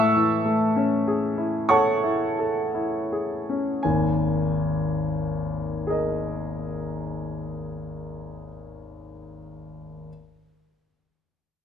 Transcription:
0.00 3.80 A2 medium
0.00 1.66 E5 medium
0.00 1.66 A5 medium
0.00 1.66 C#6 medium
0.00 1.70 E6 medium
0.16 0.63 E3 soft
0.45 0.94 A3 soft
0.76 1.25 C#4 soft
1.08 1.58 G#4 soft
1.38 1.90 E4 soft
1.69 2.24 A4 soft
1.69 3.79 C#5 soft
1.69 3.79 F#5 soft
1.69 3.79 A5 soft
1.69 3.82 C#6 medium
2.03 2.59 E4 soft
2.39 2.96 A4 soft
2.74 3.33 E4 soft
3.12 3.70 G#4 soft
3.49 3.84 C#4 soft
3.83 8.49 G#1 soft
3.83 8.49 D#2 soft
3.83 8.47 G#5 soft
5.87 9.36 G#4 soft
5.87 9.37 A#4 soft
5.87 9.38 D#5 soft

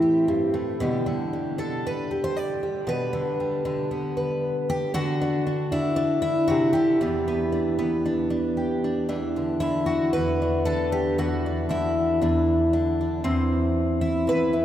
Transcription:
0.00 0.53 A2 medium
0.00 0.76 E3 medium
0.00 0.77 C4 medium
0.00 0.83 G4 medium
0.28 0.53 G2 medium
0.54 0.79 A2 medium
0.80 1.06 B2 medium
0.80 1.05 D3 medium
0.80 1.33 G3 soft
0.80 1.59 G4 medium
1.06 1.57 D3 medium
1.33 2.62 G3 soft
1.58 3.12 D3 medium
1.58 2.10 A4 medium
1.87 2.23 B4 medium
2.11 2.85 G4 medium
2.24 2.37 C5 loud
2.37 2.88 D5 loud
2.63 3.39 G3 soft
2.87 3.13 B2 medium
2.87 3.92 B4 loud
3.13 3.64 D3 medium
3.40 4.94 G3 soft
3.65 4.93 D3 medium
3.91 4.68 B3 medium
4.17 4.91 B4 medium
4.70 4.94 G4 loud
4.94 6.74 D3 medium
4.94 6.23 F#4 loud
5.21 5.46 D4 medium
5.47 5.71 D4 medium
5.72 5.96 D4 medium
5.72 6.21 E4 medium
5.96 6.74 D4 medium
6.22 6.99 E4 loud
6.48 6.75 C3 medium
6.48 6.72 F#4 loud
6.73 7.00 D3 medium
6.73 8.56 G4 medium
7.01 9.08 E2 medium
7.01 7.26 B3 soft
7.01 7.51 D4 medium
7.28 7.77 B3 medium
7.52 8.04 D4 medium
7.79 9.06 B3 medium
8.05 8.29 D4 medium
8.30 8.83 D4 medium
8.57 9.06 G4 medium
8.84 9.06 D4 medium
9.09 10.13 E2 medium
9.09 10.14 D4 medium
9.36 9.61 D3 soft
9.60 10.65 D3 medium
9.60 10.13 E4 medium
9.86 10.65 F#4 medium
10.13 11.17 E2 medium
10.13 11.18 B4 loud
10.42 11.16 D4 medium
10.65 11.68 D3 medium
10.65 10.92 A4 medium
10.92 11.18 G4 medium
11.18 12.20 E2 medium
11.18 12.22 F#4 medium
11.46 12.21 D4 soft
11.69 12.72 D3 medium
11.69 12.74 E4 loud
12.21 13.23 E2 medium
12.21 12.99 D4 medium
12.73 13.24 D3 medium
13.01 13.22 D4 soft
13.24 14.27 E2 medium
13.24 14.53 C4 medium
14.01 14.52 E4 medium
14.27 14.64 E2 medium
14.27 14.64 B4 medium
14.53 14.64 E4 medium

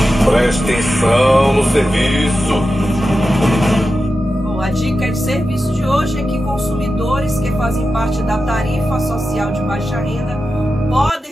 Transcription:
0.00 11.10 G#1 medium
0.00 11.10 G#2 medium
0.00 11.10 C#3 medium
0.00 11.10 F#3 medium
0.00 11.10 B3 medium
0.00 11.10 D#4 medium
0.00 11.10 D#5 medium
0.00 impact medium

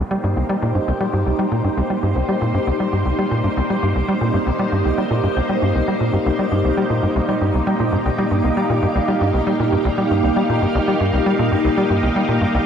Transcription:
0.00 12.65 A#3 medium
0.00 12.65 D#4 medium
0.00 12.65 G4 medium
0.00 8.17 C5 medium
0.00 12.65 D5 medium
0.11 0.18 G3 medium
0.24 0.35 G2 medium
0.37 0.44 C2 medium
0.49 0.57 G3 medium
0.62 0.73 A#2 medium
0.75 0.79 G2 medium
0.88 0.92 C2 medium
1.01 1.08 G3 medium
1.13 1.24 G2 medium
1.26 1.34 C2 medium
1.39 1.46 G3 medium
1.52 1.63 A#2 medium
1.64 1.69 G2 medium
1.77 1.82 C2 medium
1.90 1.98 G3 medium
2.03 2.14 G2 medium
2.16 2.23 C2 medium
2.29 2.36 G3 medium
2.42 2.53 A#2 medium
2.54 2.59 G2 medium
2.67 2.72 C2 loud
2.80 2.87 G3 medium
2.93 3.04 G2 medium
3.06 3.13 C2 medium
3.19 3.26 G3 medium
3.31 3.42 A#2 medium
3.44 3.49 G2 medium
3.57 3.61 C2 loud
3.70 3.77 G3 medium
3.83 3.94 G2 medium
3.96 4.03 C2 medium
4.08 4.16 G3 medium
4.21 4.32 A#2 medium
4.34 4.38 G2 medium
4.47 4.51 C2 medium
4.59 4.67 G3 medium
4.72 4.83 G2 medium
4.85 4.92 C2 medium
4.98 5.05 G3 medium
5.11 5.22 A#2 medium
5.24 5.28 G2 medium
5.37 5.41 C2 loud
5.49 5.57 G3 medium
5.62 5.73 G2 medium
5.75 5.82 C2 medium
5.88 5.95 G3 medium
6.01 6.12 A#2 medium
6.13 6.18 G2 medium
6.26 6.31 C2 loud
6.39 6.46 G3 medium
6.52 6.63 G2 medium
6.65 6.72 C2 medium
6.77 6.85 G3 medium
6.90 7.01 A#2 medium
7.03 7.07 G2 medium
7.16 7.20 C2 loud
7.29 7.36 G3 medium
7.41 7.53 G2 medium
7.54 7.62 C2 medium
7.67 7.74 G3 medium
7.80 7.91 A#2 medium
7.93 7.97 G2 medium
8.06 8.10 C2 medium
8.18 8.26 G3 medium
8.18 12.65 F5 medium
8.31 8.42 G2 medium
8.44 8.52 C2 medium
8.57 8.64 G3 medium
8.70 8.81 A#2 medium
8.83 8.87 G2 medium
8.95 9.00 C2 medium
9.08 9.16 G3 medium
9.21 9.32 G2 medium
9.34 9.41 C2 medium
9.47 9.54 G3 medium
9.60 9.71 A#2 medium
9.72 9.77 G2 medium
9.85 9.89 C2 loud
9.98 10.05 G3 medium
10.11 10.22 G2 medium
10.24 10.31 C2 medium
10.36 10.44 G3 medium
10.49 10.60 A#2 medium
10.62 10.67 G2 medium
10.75 10.79 C2 loud
10.88 10.95 G3 medium
11.01 11.12 G2 medium
11.13 11.21 C2 medium
11.26 11.34 G3 medium
11.39 11.50 A#2 medium
11.52 11.56 G2 medium
11.65 11.69 C2 loud
11.77 11.85 G3 medium
11.90 12.01 G2 medium
12.03 12.10 C2 medium
12.16 12.23 G3 medium
12.29 12.40 A#2 medium
12.41 12.46 G2 medium
12.54 12.59 C2 loud

